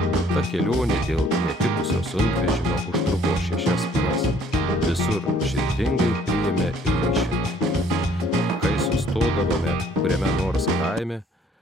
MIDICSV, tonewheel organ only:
0, 0, Header, 1, 2, 480
1, 0, Start_track
1, 0, Key_signature, -4, "minor"
1, 0, Tempo, 585366
1, 1799, Time_signature, 4, 2, 24, 8
1, 9008, End_track
2, 0, Start_track
2, 0, Title_t, "Tonewheel organ"
2, 0, Program_c, 0, 16
2, 9, Note_on_c, 0, 56, 97
2, 12, Note_on_c, 0, 63, 81
2, 13, Note_on_c, 0, 67, 97
2, 15, Note_on_c, 0, 58, 81
2, 174, Note_off_c, 0, 56, 0
2, 175, Note_off_c, 0, 63, 0
2, 175, Note_off_c, 0, 67, 0
2, 177, Note_off_c, 0, 58, 0
2, 490, Note_on_c, 0, 56, 76
2, 490, Note_on_c, 0, 58, 73
2, 493, Note_on_c, 0, 67, 78
2, 494, Note_on_c, 0, 63, 71
2, 654, Note_off_c, 0, 58, 0
2, 655, Note_off_c, 0, 56, 0
2, 656, Note_off_c, 0, 63, 0
2, 656, Note_off_c, 0, 67, 0
2, 964, Note_on_c, 0, 56, 68
2, 965, Note_on_c, 0, 63, 67
2, 966, Note_on_c, 0, 58, 66
2, 966, Note_on_c, 0, 67, 83
2, 1132, Note_off_c, 0, 56, 0
2, 1132, Note_off_c, 0, 63, 0
2, 1133, Note_off_c, 0, 58, 0
2, 1133, Note_off_c, 0, 67, 0
2, 1445, Note_on_c, 0, 56, 75
2, 1445, Note_on_c, 0, 67, 89
2, 1447, Note_on_c, 0, 63, 67
2, 1449, Note_on_c, 0, 58, 70
2, 1612, Note_off_c, 0, 56, 0
2, 1612, Note_off_c, 0, 67, 0
2, 1614, Note_off_c, 0, 58, 0
2, 1614, Note_off_c, 0, 63, 0
2, 1931, Note_on_c, 0, 56, 87
2, 1932, Note_on_c, 0, 60, 83
2, 1933, Note_on_c, 0, 61, 86
2, 1936, Note_on_c, 0, 65, 105
2, 2096, Note_off_c, 0, 56, 0
2, 2096, Note_off_c, 0, 60, 0
2, 2097, Note_off_c, 0, 61, 0
2, 2098, Note_off_c, 0, 65, 0
2, 2405, Note_on_c, 0, 56, 76
2, 2407, Note_on_c, 0, 65, 83
2, 2408, Note_on_c, 0, 60, 79
2, 2408, Note_on_c, 0, 61, 73
2, 2572, Note_off_c, 0, 56, 0
2, 2574, Note_off_c, 0, 60, 0
2, 2574, Note_off_c, 0, 61, 0
2, 2574, Note_off_c, 0, 65, 0
2, 2883, Note_on_c, 0, 56, 67
2, 2885, Note_on_c, 0, 65, 79
2, 2886, Note_on_c, 0, 60, 68
2, 2890, Note_on_c, 0, 61, 69
2, 3051, Note_off_c, 0, 56, 0
2, 3052, Note_off_c, 0, 65, 0
2, 3053, Note_off_c, 0, 60, 0
2, 3055, Note_off_c, 0, 61, 0
2, 3361, Note_on_c, 0, 56, 71
2, 3362, Note_on_c, 0, 61, 70
2, 3362, Note_on_c, 0, 65, 94
2, 3364, Note_on_c, 0, 60, 72
2, 3530, Note_off_c, 0, 56, 0
2, 3531, Note_off_c, 0, 61, 0
2, 3531, Note_off_c, 0, 65, 0
2, 3532, Note_off_c, 0, 60, 0
2, 3842, Note_on_c, 0, 56, 102
2, 3842, Note_on_c, 0, 63, 82
2, 3844, Note_on_c, 0, 58, 83
2, 3844, Note_on_c, 0, 67, 94
2, 4011, Note_off_c, 0, 56, 0
2, 4011, Note_off_c, 0, 58, 0
2, 4011, Note_off_c, 0, 63, 0
2, 4012, Note_off_c, 0, 67, 0
2, 4314, Note_on_c, 0, 63, 75
2, 4315, Note_on_c, 0, 56, 90
2, 4315, Note_on_c, 0, 67, 86
2, 4316, Note_on_c, 0, 58, 72
2, 4486, Note_off_c, 0, 63, 0
2, 4487, Note_off_c, 0, 56, 0
2, 4487, Note_off_c, 0, 58, 0
2, 4487, Note_off_c, 0, 67, 0
2, 4797, Note_on_c, 0, 63, 74
2, 4799, Note_on_c, 0, 56, 73
2, 4801, Note_on_c, 0, 58, 58
2, 4801, Note_on_c, 0, 67, 71
2, 4968, Note_off_c, 0, 63, 0
2, 4969, Note_off_c, 0, 56, 0
2, 4969, Note_off_c, 0, 58, 0
2, 4970, Note_off_c, 0, 67, 0
2, 5282, Note_on_c, 0, 67, 88
2, 5285, Note_on_c, 0, 56, 76
2, 5286, Note_on_c, 0, 58, 66
2, 5286, Note_on_c, 0, 63, 76
2, 5450, Note_off_c, 0, 67, 0
2, 5451, Note_off_c, 0, 56, 0
2, 5452, Note_off_c, 0, 58, 0
2, 5452, Note_off_c, 0, 63, 0
2, 5763, Note_on_c, 0, 56, 94
2, 5765, Note_on_c, 0, 60, 84
2, 5766, Note_on_c, 0, 61, 81
2, 5766, Note_on_c, 0, 65, 108
2, 5930, Note_off_c, 0, 56, 0
2, 5931, Note_off_c, 0, 60, 0
2, 5931, Note_off_c, 0, 61, 0
2, 5931, Note_off_c, 0, 65, 0
2, 6242, Note_on_c, 0, 60, 66
2, 6243, Note_on_c, 0, 56, 77
2, 6245, Note_on_c, 0, 61, 73
2, 6247, Note_on_c, 0, 65, 91
2, 6410, Note_off_c, 0, 56, 0
2, 6410, Note_off_c, 0, 60, 0
2, 6411, Note_off_c, 0, 61, 0
2, 6412, Note_off_c, 0, 65, 0
2, 6734, Note_on_c, 0, 56, 75
2, 6735, Note_on_c, 0, 60, 70
2, 6736, Note_on_c, 0, 65, 86
2, 6738, Note_on_c, 0, 61, 63
2, 6895, Note_off_c, 0, 56, 0
2, 6896, Note_off_c, 0, 60, 0
2, 6896, Note_off_c, 0, 65, 0
2, 6897, Note_off_c, 0, 61, 0
2, 7215, Note_on_c, 0, 65, 96
2, 7216, Note_on_c, 0, 60, 73
2, 7220, Note_on_c, 0, 61, 75
2, 7222, Note_on_c, 0, 56, 85
2, 7376, Note_off_c, 0, 60, 0
2, 7376, Note_off_c, 0, 65, 0
2, 7378, Note_off_c, 0, 61, 0
2, 7379, Note_off_c, 0, 56, 0
2, 7684, Note_on_c, 0, 67, 99
2, 7686, Note_on_c, 0, 58, 77
2, 7686, Note_on_c, 0, 63, 81
2, 7687, Note_on_c, 0, 56, 89
2, 7850, Note_off_c, 0, 67, 0
2, 7851, Note_off_c, 0, 58, 0
2, 7851, Note_off_c, 0, 63, 0
2, 7852, Note_off_c, 0, 56, 0
2, 8167, Note_on_c, 0, 58, 69
2, 8167, Note_on_c, 0, 70, 87
2, 8168, Note_on_c, 0, 56, 77
2, 8172, Note_on_c, 0, 63, 75
2, 8332, Note_off_c, 0, 58, 0
2, 8332, Note_off_c, 0, 70, 0
2, 8333, Note_off_c, 0, 56, 0
2, 8335, Note_off_c, 0, 63, 0
2, 8648, Note_on_c, 0, 63, 56
2, 8649, Note_on_c, 0, 56, 68
2, 8649, Note_on_c, 0, 58, 72
2, 8650, Note_on_c, 0, 67, 83
2, 8813, Note_off_c, 0, 58, 0
2, 8813, Note_off_c, 0, 63, 0
2, 8814, Note_off_c, 0, 56, 0
2, 8814, Note_off_c, 0, 67, 0
2, 9008, End_track
0, 0, End_of_file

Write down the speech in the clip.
ta kelionė dėl netikusio sunkvežimio užtruko šešias paras, visur širdingai priėmė ir vaišino. Kai sustodavome kuriame nors kaime,